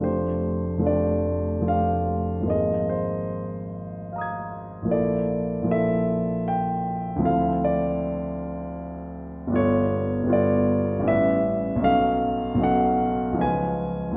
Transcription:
Already playing: F1 F3
0.00 A3 D4 G4 C5
0.77 F1 F3
0.82 A3 D4 G4
0.86 D5
1.59 F1 F3 A3
1.66 D4 G4 F5
2.41 G#1 F3
2.45 A#3 D#4
2.49 G#4 D#5
2.89 C5
4.13 F5 A#5
4.18 D#6 G#6
4.82 A#1 F3
4.87 A#3 E4
4.91 A4 D5
5.62 A#1 F3
5.67 A#3 E4
5.71 A4 E5
6.48 G5
7.16 D2 F3 C4
7.22 E4 A4 F5
7.64 D5
9.47 G1 G3
9.52 B3 F4 A4
9.56 C#5
10.24 G1 G3 B3
10.30 F4 A4 D5
10.99 A1 G3 C#4
11.05 E4 B4 E5
11.76 B1 F#3
11.80 C#4 D#4 A4
11.84 F5
12.55 B1 F#3
12.59 C#4 D#4 A4
12.63 F#5
13.32 C#2 F3
13.36 C#4 D#4 B4
13.41 G#5
14.11 D#2 F#3

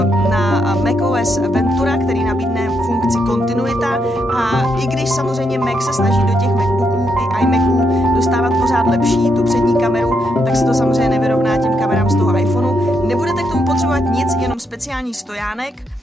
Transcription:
0.00 G2 F5
0.12 A#5
0.25 D5
0.38 F4
0.51 D4 F5
0.62 A#5
0.75 D5
0.83 D4
0.88 F4
1.00 F5
1.15 A#5
1.27 D5
1.37 D4
1.43 F4
1.54 F2 G5
1.66 A5
1.80 G4
1.92 F5
2.06 G4
2.18 A5
2.32 G4
2.42 F5
2.57 G4
2.67 A5
2.79 A#5
2.91 A5
3.02 A#2 A#5
3.15 D6
3.29 A#4
3.40 F5
3.55 A#4
3.68 D6
3.79 A#4
3.92 F5
4.04 A#4
4.16 D6
4.29 E6
4.41 D6
4.52 C3 G5
4.64 C6
4.76 G4
4.88 E5
5.00 G4
5.11 C6
5.24 G4
5.37 E5
5.49 G4
5.62 C6
5.74 D6
5.87 C6
5.98 G2 G5
6.10 A#5
6.23 G4
6.34 F5
6.46 G4
6.58 A#5
6.68 G4
6.81 F5
6.93 G4
7.07 A#5
7.16 C6
7.30 A#5
7.41 F2 G5
7.53 A5
7.66 G4
7.78 F5
7.90 G4
8.04 A5
8.13 G4
8.26 F5
8.37 G4
8.51 A5
8.62 A#5
8.73 A5
8.86 A#2 F5
9.00 D4 A#5
9.10 F4
9.25 D5
9.37 F4
9.50 A#5
9.62 F4
9.75 D5
9.87 F4
9.99 A#5
10.11 C6
10.25 A#5
10.36 C3 E5
10.49 C4 G5
10.61 E4
10.73 C5
10.86 E4
10.99 G5
11.10 E4
11.24 C5
11.36 E4
11.49 G5
11.63 A5
11.79 G5
11.91 G2 F5
12.06 A#5
12.10 D4
12.20 F4
12.34 D5
12.48 F4
12.62 A#5
12.75 F4
12.88 D5
13.01 F4
13.14 A#5
13.29 C6
13.42 A#5
13.54 F2 G5
13.67 A5
13.81 F5
13.93 G4
14.06 G5
14.17 A5
14.29 F5
14.39 G4

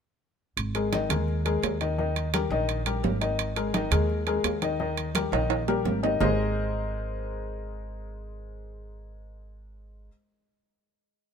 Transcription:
0.57 G#1, high conga, high timbale
0.75 G#3 G#4 A#4, high conga, high timbale
0.92 D#3 D#4 D#5, high conga, high timbale, low timbale
1.09 D#2 G#3 G#4 A#4, high conga, low conga, high timbale
1.28 high conga
1.45 G#3 G#4 A#4, high conga, high timbale
1.62 D#2, high conga, high timbale, low timbale
1.81 D#3 D#4 D#5, high conga, high timbale
1.98 D#3 D#4 D#5, high conga
2.16 high conga, high timbale
2.34 G3 G4 A#4, high conga, high timbale, low timbale
2.50 A#1 D#3 D#4 D#5, high conga
2.69 high conga, high timbale
2.86 G3 G4 A#4, high conga, high timbale
3.03 G#1, high conga, low timbale
3.21 D#3 D#4 D#5, high timbale
3.39 high conga, high timbale
3.56 G#3 G#4 A#4, high conga, high timbale
3.74 D#3 D#4 D#5, high conga, high timbale, low timbale
3.91 D#2 G#3 G#4 A#4, high conga, low conga, high timbale
4.10 high conga
4.27 G#3 G#4 A#4, high conga, high timbale
4.44 D#2, high conga, high timbale, low timbale
4.62 D#3 D#4 D#5, high conga, high timbale
4.80 D#3 D#4 D#5, high conga
4.97 high conga, high timbale
5.15 G3 G4 A#4, high conga, high timbale, low timbale
5.32 A#1 D#3 D#4 D#5, high conga, high timbale
5.50 high conga, high timbale
5.68 G3 G4 A#4, high conga, low timbale
5.85 G#1, high conga, low timbale
6.03 D#3 D#4 D#5, low timbale
6.20 G#1 G#3 D#4 G#4 A#4 C5 D#5, low conga, low timbale

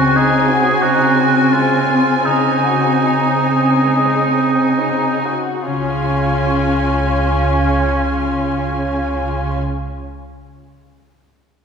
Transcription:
Already playing: C#2 C#3 G#3 C4 F#4 G#4 G#5
0.16 C4 D#4 G#4
0.49 F#4
0.82 D#4 F#4 G#4
1.19 C4
1.53 G#3 F4 F#4
1.91 C4
2.25 C#3 D#4
2.66 F#4
3.03 C4 D#4
3.45 C4
3.86 G#3 G#4
4.31 C4
4.77 D#4 F#4
5.26 F#4
5.66 C#2 C#3 C#4 F4 G#5
5.74 C#4
5.81 F4
5.88 G#4
5.95 F5

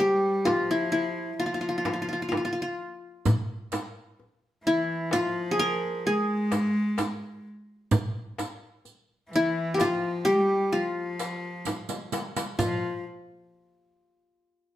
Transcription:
Already playing: A#4 C5
0.00 G3 G4
0.45 F3 F4, darbuka tek, frame drum
0.71 E4
0.92 E4
1.39 F3 F4, darbuka ka
1.46 F4
1.54 F4
1.61 F4
1.69 F4
1.78 F4
1.85 F4, darbuka tek, frame drum
1.93 F4
2.02 F4
2.09 F4
2.13 F4
2.22 F4
2.29 F4, darbuka tek, frame drum
2.37 F4
2.45 F4
2.53 F4
2.62 F4
3.25 riq, frame drum, darbuka dum
3.72 riq, darbuka tek, frame drum
4.20 darbuka ka
4.64 E3 E4
5.11 F3 F4, riq, darbuka tek, frame drum
5.51 G#4
5.59 A#4
6.06 G#3 G#4, darbuka ka
6.51 riq, darbuka tek, frame drum
6.98 riq, darbuka tek, frame drum
7.91 riq, frame drum, darbuka dum
8.38 riq, darbuka tek, frame drum
8.85 riq, darbuka ka
9.31 E3, riq
9.36 E4
9.74 G4, darbuka tek
9.79 F3 F4, riq, frame drum
10.25 G3 G4, riq
10.33 G#3
10.40 G3
10.72 F3 F4, riq, darbuka ka
11.19 riq, darbuka tek
11.65 riq, darbuka tek, frame drum
11.89 riq, darbuka ka
12.12 riq, darbuka tek
12.36 riq, darbuka ka
12.58 F3 F4, riq, frame drum, darbuka dum

